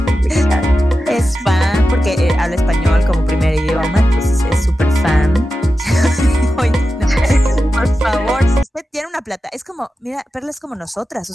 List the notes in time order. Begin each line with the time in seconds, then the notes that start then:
Already playing: A#3 C#4 F4 G#4
0.07 C2, kick, cross-stick, high agogo, shaker
0.23 shaker
0.35 C#2 G#3 C#4 D#4 F4, shaker
0.51 high agogo, shaker
0.63 C#2 G#3 C#4 D#4 F4, kick, high agogo, shaker
0.79 shaker
0.91 cross-stick, shaker
1.06 G#3 C#4 D#4 F4, high agogo, shaker
1.19 kick, shaker
1.34 high agogo, shaker
1.46 D#2 A#3 C#4 D#4 F#4, shaker
1.61 cross-stick, high agogo, shaker
1.74 C#2 A#3 C#4 D#4 F#4, kick, shaker
1.89 high agogo, shaker
2.02 shaker
2.17 C#2 A#3 C#4 D#4 F#4, shaker
2.30 kick, cross-stick, high agogo, shaker
2.45 shaker
2.57 F#1 A#3 C#4 D#4 F#4, shaker
2.73 high agogo, shaker
2.85 G#1 G#3 C4 D#4 G#4, kick, high agogo, shaker
3.01 shaker
3.13 cross-stick, shaker
3.28 C2 G#3 C4 D#4 G#4, high agogo, shaker
3.41 kick, shaker
3.56 high agogo, shaker
3.68 G#1 G#3 C4 D#4 G#4, cross-stick, shaker
3.83 cross-stick, high agogo, shaker
3.96 A#1 A#3 C#4 F4 G#4, kick, shaker
4.12 high agogo, shaker
4.24 A#1, shaker
4.39 A#3 C#4 F4 G#4, shaker
4.52 C2, kick, cross-stick, high agogo, shaker
4.67 shaker
4.79 C#2 G#3 C#4 D#4 F4, shaker
4.95 high agogo, shaker
5.07 C#2 G#3 C#4 D#4 F4, kick, high agogo, shaker
5.23 shaker
5.35 cross-stick, shaker
5.51 G#3 C#4 D#4 F4, high agogo, shaker
5.63 kick, shaker
5.78 high agogo, shaker
5.91 D#2 A#3 C#4 D#4 F#4, shaker
6.05 cross-stick, high agogo, shaker
6.18 C#2 A#3 C#4 D#4 F#4, kick, shaker
6.34 high agogo, shaker
6.47 shaker
6.61 C#2 A#3 C#4 D#4 F#4, shaker
6.74 kick, cross-stick, high agogo, shaker
6.89 shaker
7.02 F#1 A#3 C#4 D#4 F#4, shaker
7.17 kick, cross-stick, high agogo, shaker
7.29 G#1 G#3 C4 D#4 G#4, kick, high agogo, shaker
7.45 D#4 C5, shaker
7.58 C#4 A#4, cross-stick, shaker
7.72 C2 G#3 C4 D#4 G#4, high agogo, shaker
7.85 kick, shaker
8.00 D#4 C5, high agogo, shaker
8.13 G#1 G#3 C4 D#4 G#4, cross-stick, shaker
8.28 F#4 D#5, cross-stick, high agogo, shaker
8.41 A#1 A#3 C#4 F4 G#4, kick, shaker
8.56 F4 C#5, high agogo, shaker